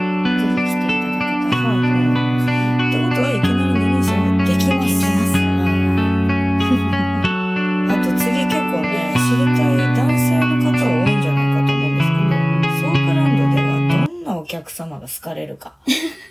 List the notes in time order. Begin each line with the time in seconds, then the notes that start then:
Already playing: F#3 D4 A4
0.25 B3
0.57 D4
0.89 A4
1.21 D4
1.52 B2 F#4
1.83 D4
2.16 B3
2.48 D4
2.79 F#4
3.11 D4
3.43 F#2 G#4
3.75 C#4
4.08 A3
4.39 C#4
4.71 G#4
5.03 C#4
5.34 F#2 G#4
5.66 C#4
5.98 A3
6.29 C#4
6.60 G#4
6.93 C#4
7.24 F#3 A4
7.56 D4
7.89 B3
8.20 D4
8.52 A4
8.84 D4
9.15 B2 F#4
9.47 D4
9.79 B3
10.09 D4
10.42 F#4
10.74 D4
11.06 C#3 G#4
11.37 C#4
11.69 G#4
12.00 E3
12.32 C#4
12.63 G#4
12.95 C#3 G#4
13.26 C#4
13.57 G#4
13.90 E3